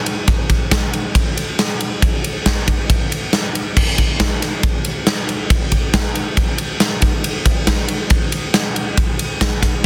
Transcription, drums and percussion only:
0.06 ride medium
0.28 kick loud
0.28 ride medium
0.50 kick medium
0.50 ride medium
0.71 kick medium
0.71 snare loud
0.71 ride medium
0.93 ride medium
1.15 kick loud
1.15 ride medium
1.37 ride medium
1.59 snare loud
1.59 ride loud
1.81 ride medium
2.02 kick loud
2.02 ride loud
2.24 ride medium
2.46 kick medium
2.46 snare loud
2.46 ride loud
2.68 kick medium
2.68 ride medium
2.90 kick loud
2.90 ride medium
3.12 ride medium
3.33 snare medium
3.33 ride medium
3.55 ride medium
3.77 kick loud
3.77 crash loud
3.98 kick medium
3.98 ride medium
4.20 kick medium
4.20 snare loud
4.20 ride loud
4.42 snare soft
4.42 ride medium
4.63 kick loud
4.63 ride medium
4.85 ride medium
5.07 snare loud
5.07 ride loud
5.29 ride medium
5.50 kick loud
5.50 ride loud
5.72 kick medium
5.72 ride medium
5.94 kick medium
5.94 snare loud
5.94 ride loud
6.15 ride medium
6.37 kick loud
6.37 ride loud
6.58 ride medium
6.80 snare loud
6.80 ride loud
7.02 kick medium
7.02 ride medium
7.24 ride loud
7.46 kick medium
7.46 ride medium
7.67 kick medium
7.67 snare loud
7.67 ride loud
7.88 ride medium
8.10 kick loud
8.10 ride medium
8.32 ride medium
8.54 snare loud
8.54 ride medium
8.76 ride medium
8.97 kick loud
8.97 ride loud
9.19 ride medium
9.41 kick medium
9.41 snare loud
9.41 ride medium
9.63 kick medium
9.63 snare soft
9.63 ride medium

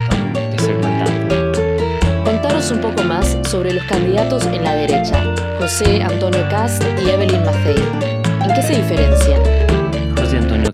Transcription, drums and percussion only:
0.11 high bongo medium
0.11 low bongo medium
0.11 short guiro medium
0.11 maracas medium
0.35 short guiro medium
0.35 maracas soft
0.58 high bongo medium
0.58 long guiro medium
0.58 maracas medium
0.82 high bongo soft
0.82 maracas soft
1.06 high bongo medium
1.06 short guiro medium
1.06 maracas medium
1.30 high bongo soft
1.30 short guiro medium
1.30 maracas soft
1.54 high bongo medium
1.54 long guiro medium
1.54 maracas medium
1.78 high bongo soft
1.78 maracas soft
2.01 high bongo medium
2.01 low bongo medium
2.01 short guiro medium
2.01 maracas medium
2.26 short guiro medium
2.26 maracas soft
2.50 high bongo medium
2.50 long guiro medium
2.50 maracas medium
2.74 maracas soft
2.98 high bongo medium
2.98 short guiro medium
2.98 maracas medium
3.22 short guiro medium
3.22 maracas soft
3.45 high bongo medium
3.45 long guiro medium
3.45 maracas medium
3.70 maracas soft
3.93 high bongo medium
3.93 low bongo medium
3.93 short guiro medium
3.93 maracas medium
4.18 short guiro medium
4.18 maracas soft
4.41 high bongo medium
4.41 long guiro medium
4.41 maracas medium
4.65 high bongo soft
4.65 maracas soft
4.89 high bongo medium
4.89 short guiro medium
4.89 maracas medium
5.13 high bongo soft
5.13 short guiro medium
5.13 maracas soft
5.37 high bongo medium
5.37 long guiro medium
5.37 maracas medium
5.61 high bongo soft
5.61 maracas soft
5.85 high bongo medium
5.85 low bongo medium
5.85 short guiro medium
5.85 maracas medium
6.08 short guiro medium
6.08 maracas soft
6.33 high bongo medium
6.33 long guiro medium
6.33 maracas medium
6.57 maracas soft
6.81 high bongo medium
6.81 short guiro medium
6.81 maracas medium
7.05 short guiro medium
7.05 maracas soft
7.29 high bongo medium
7.29 long guiro medium
7.29 maracas medium
7.53 maracas soft
7.77 high bongo medium
7.77 low bongo medium
7.77 short guiro medium
7.77 maracas medium
8.01 short guiro medium
8.01 maracas soft
8.25 high bongo medium
8.25 long guiro medium
8.25 maracas medium
8.49 high bongo soft
8.49 maracas soft
8.73 high bongo medium
8.73 short guiro medium
8.73 maracas medium
8.97 high bongo soft
8.97 short guiro medium
8.97 maracas soft
9.21 high bongo medium
9.21 long guiro medium
9.21 maracas medium
9.45 high bongo soft
9.45 maracas soft
9.69 high bongo medium
9.69 low bongo medium
9.69 short guiro medium
9.69 maracas medium
9.93 short guiro medium
9.93 maracas soft
10.17 high bongo medium
10.17 long guiro medium
10.17 maracas medium
10.41 maracas soft

